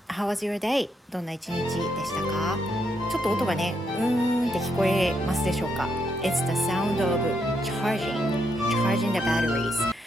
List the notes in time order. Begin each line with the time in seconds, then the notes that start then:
1.46 A3 C4 F4 A5
1.50 F1 F2 A4 A5
1.65 A#4 A#5
1.79 C5 C6
2.09 G1 G2 G4 D5 D6
2.24 C5 C6
2.54 A#4 A#5
2.68 A1 A2 F4 A4 A5
2.83 A#4 A#5
2.98 C5 C6
3.24 A#3 C4 E4
3.28 G1 G2 E4
3.42 A#4 A#5
3.57 A4 A5
3.86 E1 E2 G4 G5
4.02 A4 A5
4.16 A#4 A#5
4.42 F1 A3 C4 F4 A5
4.46 F2 F4 A4
4.60 G4 G5
4.75 F4 F5
5.01 D2 A3 D4 F4 F5
5.05 D2 F4 A4
5.20 G4 G5
5.34 A4 A5
5.64 E1 E2 G4 A#4 A#5
5.78 A4 A5
6.08 G4 G5
6.23 F1 F2 F4 F5
6.37 G4 G5
6.51 A4 A5
6.79 E1 A3 C#4 G4
6.83 E2
6.96 G4 G5
7.10 F4 F5
7.40 C#2 E4 A4 E5
7.55 F4 F5
7.70 G4 G5
7.97 D2 A3 D4 F4 F5
8.01 D2
8.14 E4 E5
8.29 D4 D5
8.56 A#3 D4 F4 D5 D6
8.60 A#1 A#2
8.74 C5 C6
8.89 F4
9.04 A#4 A#5
9.18 A#1 A#2 F4 G5 G6
9.48 F4 F5 F6
9.78 A#1 A#2 F4 E5 E6